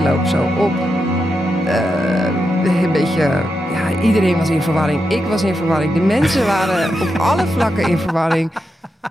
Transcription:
0, 0, Header, 1, 4, 480
1, 0, Start_track
1, 0, Key_signature, 3, "minor"
1, 0, Tempo, 500000
1, 7745, End_track
2, 0, Start_track
2, 0, Title_t, "Synth texture"
2, 0, Program_c, 0, 99
2, 0, Note_on_c, 0, 78, 86
2, 4509, Note_off_c, 0, 78, 0
2, 7745, End_track
3, 0, Start_track
3, 0, Title_t, "Cello section"
3, 0, Program_c, 1, 48
3, 0, Note_on_c, 1, 52, 84
3, 0, Note_on_c, 1, 54, 70
3, 0, Note_on_c, 1, 59, 81
3, 0, Note_on_c, 1, 73, 76
3, 4471, Note_off_c, 1, 59, 0
3, 5580, Note_on_c, 1, 57, 76
3, 7745, Note_off_c, 1, 52, 0
3, 7745, Note_off_c, 1, 54, 0
3, 7745, Note_off_c, 1, 57, 0
3, 7745, Note_off_c, 1, 73, 0
3, 7745, End_track
4, 0, Start_track
4, 0, Title_t, "Synth drone"
4, 0, Program_c, 2, 95
4, 0, Note_on_c, 2, 42, 70
4, 0, Note_on_c, 2, 54, 66
4, 4455, Note_off_c, 2, 42, 0
4, 4458, Note_off_c, 2, 54, 0
4, 4467, Note_on_c, 2, 42, 66
4, 4469, Note_on_c, 2, 54, 65
4, 7745, Note_off_c, 2, 42, 0
4, 7745, Note_off_c, 2, 54, 0
4, 7745, End_track
0, 0, End_of_file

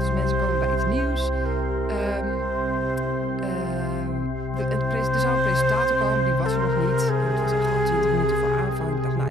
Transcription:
0, 0, Header, 1, 3, 480
1, 0, Start_track
1, 0, Tempo, 500000
1, 8914, End_track
2, 0, Start_track
2, 0, Title_t, "Shakuhachi"
2, 0, Program_c, 0, 77
2, 0, Note_on_c, 0, 72, 110
2, 1397, Note_on_c, 0, 70, 84
2, 1412, Note_off_c, 0, 72, 0
2, 1992, Note_on_c, 0, 72, 109
2, 2006, Note_off_c, 0, 70, 0
2, 3793, Note_off_c, 0, 72, 0
2, 4381, Note_on_c, 0, 72, 127
2, 6199, Note_on_c, 0, 70, 98
2, 6213, Note_off_c, 0, 72, 0
2, 6807, Note_on_c, 0, 68, 126
2, 6822, Note_off_c, 0, 70, 0
2, 8914, Note_off_c, 0, 68, 0
2, 8914, End_track
3, 0, Start_track
3, 0, Title_t, "Synth drone"
3, 0, Program_c, 1, 95
3, 0, Note_on_c, 1, 36, 76
3, 0, Note_on_c, 1, 48, 72
3, 8914, Note_off_c, 1, 36, 0
3, 8914, Note_off_c, 1, 48, 0
3, 8914, End_track
0, 0, End_of_file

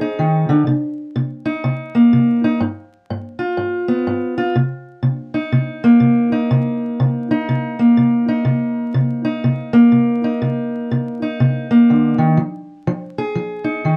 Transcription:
0, 0, Header, 1, 2, 480
1, 0, Start_track
1, 0, Key_signature, -3, "minor"
1, 0, Tempo, 487013
1, 679, Time_signature, 4, 2, 24, 8
1, 13765, End_track
2, 0, Start_track
2, 0, Title_t, "Steel-string acoustic guitar"
2, 0, Program_c, 0, 25
2, 0, Note_on_c, 0, 53, 79
2, 0, Note_on_c, 0, 60, 58
2, 0, Note_on_c, 0, 68, 68
2, 10, Note_on_c, 0, 63, 61
2, 160, Note_off_c, 0, 53, 0
2, 186, Note_on_c, 0, 51, 65
2, 479, Note_off_c, 0, 51, 0
2, 483, Note_on_c, 0, 50, 69
2, 652, Note_off_c, 0, 63, 0
2, 654, Note_off_c, 0, 68, 0
2, 655, Note_off_c, 0, 60, 0
2, 656, Note_off_c, 0, 50, 0
2, 660, Note_on_c, 0, 48, 72
2, 1110, Note_off_c, 0, 48, 0
2, 1139, Note_on_c, 0, 48, 75
2, 1434, Note_on_c, 0, 63, 61
2, 1588, Note_off_c, 0, 48, 0
2, 1615, Note_on_c, 0, 48, 72
2, 1920, Note_on_c, 0, 58, 61
2, 2065, Note_off_c, 0, 48, 0
2, 2099, Note_on_c, 0, 48, 74
2, 2394, Note_off_c, 0, 63, 0
2, 2406, Note_on_c, 0, 63, 61
2, 2545, Note_off_c, 0, 48, 0
2, 2566, Note_on_c, 0, 43, 78
2, 2567, Note_off_c, 0, 63, 0
2, 2584, Note_off_c, 0, 58, 0
2, 3018, Note_off_c, 0, 43, 0
2, 3058, Note_on_c, 0, 43, 74
2, 3340, Note_on_c, 0, 65, 54
2, 3503, Note_off_c, 0, 43, 0
2, 3520, Note_on_c, 0, 43, 72
2, 3826, Note_on_c, 0, 59, 60
2, 3974, Note_off_c, 0, 43, 0
2, 4011, Note_on_c, 0, 43, 74
2, 4301, Note_off_c, 0, 65, 0
2, 4313, Note_on_c, 0, 65, 62
2, 4460, Note_off_c, 0, 43, 0
2, 4474, Note_off_c, 0, 59, 0
2, 4478, Note_off_c, 0, 65, 0
2, 4489, Note_on_c, 0, 48, 70
2, 4939, Note_off_c, 0, 48, 0
2, 4953, Note_on_c, 0, 48, 72
2, 5264, Note_on_c, 0, 63, 54
2, 5411, Note_off_c, 0, 48, 0
2, 5444, Note_on_c, 0, 48, 70
2, 5754, Note_on_c, 0, 58, 61
2, 5897, Note_off_c, 0, 48, 0
2, 5915, Note_on_c, 0, 48, 69
2, 6225, Note_off_c, 0, 63, 0
2, 6229, Note_on_c, 0, 63, 57
2, 6373, Note_off_c, 0, 48, 0
2, 6413, Note_on_c, 0, 48, 75
2, 6863, Note_off_c, 0, 48, 0
2, 6897, Note_on_c, 0, 48, 75
2, 7199, Note_off_c, 0, 63, 0
2, 7203, Note_on_c, 0, 63, 58
2, 7345, Note_off_c, 0, 48, 0
2, 7380, Note_on_c, 0, 48, 71
2, 7676, Note_off_c, 0, 58, 0
2, 7680, Note_on_c, 0, 58, 57
2, 7828, Note_off_c, 0, 48, 0
2, 7857, Note_on_c, 0, 48, 72
2, 8160, Note_off_c, 0, 63, 0
2, 8164, Note_on_c, 0, 63, 57
2, 8307, Note_off_c, 0, 48, 0
2, 8326, Note_on_c, 0, 48, 74
2, 8782, Note_off_c, 0, 48, 0
2, 8814, Note_on_c, 0, 48, 74
2, 9109, Note_off_c, 0, 63, 0
2, 9113, Note_on_c, 0, 63, 57
2, 9267, Note_off_c, 0, 48, 0
2, 9304, Note_on_c, 0, 48, 69
2, 9579, Note_off_c, 0, 58, 0
2, 9591, Note_on_c, 0, 58, 61
2, 9753, Note_off_c, 0, 48, 0
2, 9776, Note_on_c, 0, 48, 67
2, 10088, Note_off_c, 0, 63, 0
2, 10092, Note_on_c, 0, 63, 56
2, 10230, Note_off_c, 0, 48, 0
2, 10266, Note_on_c, 0, 48, 76
2, 10716, Note_off_c, 0, 48, 0
2, 10757, Note_on_c, 0, 48, 76
2, 11056, Note_off_c, 0, 63, 0
2, 11060, Note_on_c, 0, 63, 53
2, 11202, Note_off_c, 0, 48, 0
2, 11237, Note_on_c, 0, 48, 71
2, 11527, Note_off_c, 0, 58, 0
2, 11538, Note_on_c, 0, 58, 57
2, 11683, Note_off_c, 0, 48, 0
2, 11728, Note_on_c, 0, 50, 55
2, 12003, Note_off_c, 0, 50, 0
2, 12007, Note_on_c, 0, 51, 61
2, 12195, Note_on_c, 0, 53, 71
2, 12197, Note_off_c, 0, 51, 0
2, 12203, Note_off_c, 0, 58, 0
2, 12224, Note_off_c, 0, 63, 0
2, 12642, Note_off_c, 0, 53, 0
2, 12687, Note_on_c, 0, 53, 75
2, 12993, Note_on_c, 0, 68, 61
2, 13129, Note_off_c, 0, 53, 0
2, 13162, Note_on_c, 0, 53, 68
2, 13446, Note_on_c, 0, 63, 61
2, 13606, Note_off_c, 0, 53, 0
2, 13648, Note_on_c, 0, 51, 57
2, 13765, Note_off_c, 0, 51, 0
2, 13765, Note_off_c, 0, 63, 0
2, 13765, Note_off_c, 0, 68, 0
2, 13765, End_track
0, 0, End_of_file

